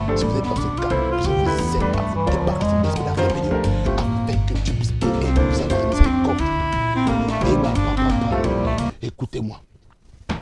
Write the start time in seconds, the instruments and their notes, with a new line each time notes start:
Already playing: upright bass G1, bass clarinet A3
0.08 bass clarinet F3, grand piano A3 D4 G4 A4
0.21 upright bass A1, bass clarinet G3, ride
0.43 bass clarinet B3, muted upright bass stroke, snare
0.56 upright bass B1, bass clarinet D4, hi-hat pedal, ride
0.77 bass clarinet F4, ride
0.90 upright bass C2, grand piano B3 E4 A4 C5, bass clarinet E4, ride
1.12 bass clarinet F4
1.24 upright bass D2, bass clarinet G4, ride
1.46 grand piano A3 D4 G4 B4, bass clarinet E4
1.58 upright bass E2, bass clarinet B3, hi-hat pedal, ride
1.80 bass clarinet G3, grand piano A3 D4 G4 B4, ride
1.93 upright bass G2, bass clarinet A3, ride
2.16 bass clarinet E3
2.26 upright bass D2, bass clarinet F#3, grand piano C4 F4 A#4 D5, ride
2.40 bass clarinet F3
2.51 bass clarinet F#3
2.61 upright bass F2, bass clarinet G#3, ride
2.83 bass clarinet D#3, snare
2.96 upright bass F#2, bass clarinet D3, hi-hat pedal, ride
3.16 bass clarinet D#3, grand piano G3 C4 F4 A#4 C5, snare, ride
3.30 upright bass D2, bass clarinet F3, ride
3.51 grand piano A3 D4 G4 A#4, kick
3.64 upright bass G1, hi-hat pedal, ride
3.86 grand piano G3 C4 F4 G4, bass clarinet A3, kick, ride
3.98 upright bass A1, bass clarinet A#3, ride
4.33 upright bass G1, ride
4.54 snare
4.67 upright bass A#1, hi-hat pedal, ride
4.89 kick
5.01 upright bass C2, grand piano G3 C4 F4 A4, bass clarinet A#3, hi-hat pedal, ride
5.12 snare
5.24 bass clarinet C4, snare
5.36 upright bass D2, grand piano A#3 E4 A4 C5, bass clarinet D4, ride
5.57 bass clarinet F3, snare
5.69 upright bass G2, grand piano G3 C4 F4 C5, bass clarinet A3, hi-hat pedal, ride
5.92 bass clarinet D4, muted upright bass stroke, ride
6.04 upright bass F2, bass clarinet C4, ride
6.28 bass clarinet D4
6.38 upright bass D2, bass clarinet E4, ride
6.60 kick
6.72 upright bass A#1, ride
6.95 bass clarinet C4
7.06 upright bass A1, grand piano A3 D4 G4 A#4, bass clarinet A#3, hi-hat pedal, ride
7.28 bass clarinet A3, snare, ride
7.41 upright bass A#1, grand piano F3 A#3 E4 G4, bass clarinet G3, ride
7.63 bass clarinet A#3, snare
7.75 upright bass G1, bass clarinet D4, hi-hat pedal, ride
7.97 bass clarinet C4, ride
8.09 upright bass A1, bass clarinet A#3, snare, ride
8.31 grand piano G3 C4 F4 A4, bass clarinet A3, kick
8.43 upright bass A#1, grand piano F3 A#3 E4 G4, bass clarinet G3, ride
8.65 bass clarinet A3, kick
8.78 upright bass C2, bass clarinet A#3, hi-hat pedal, ride